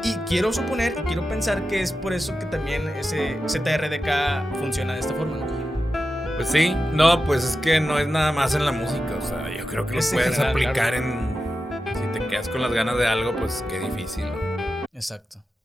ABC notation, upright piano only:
X:1
M:4/4
L:1/8
Q:"Swing" 1/4=242
K:G
V:1 name="Upright piano"
z4 [A,B,DE] z3 | z4 [_A,B,D=F] z3 | z8 | z [A,CE_A] z [=A,D_E=A] z4 |
z4 [B,DFG] z3 | [CE=FA]3 [B,EFG]3 z2 | z4 [B,DEG]3 z | [B,CEG] z6 [G,,A,B,DF] |
z6 z [A,B,D=F]- | [A,B,D=F]2 [A,B,DF]2 z4 | z [B,CEG] z6 | [A,CEF]3 [A,CEF]3 z2 |
[A,B,DF]3 z2 [^G,B,D=F] z2 | z3 [F,B,CE] z3 [A,B,DF] | z6 z [A,CE] |]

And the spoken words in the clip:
Y quiero suponer y quiero pensar que es por eso que también ese ZRDK funciona de esta forma, ¿no? Pues sí, no, pues es que no es nada más en la música. O sea, yo creo que lo Es puedes general, aplicar claro. en. Si te quedas con las ganas de algo, pues qué difícil, ¿no? Exacto.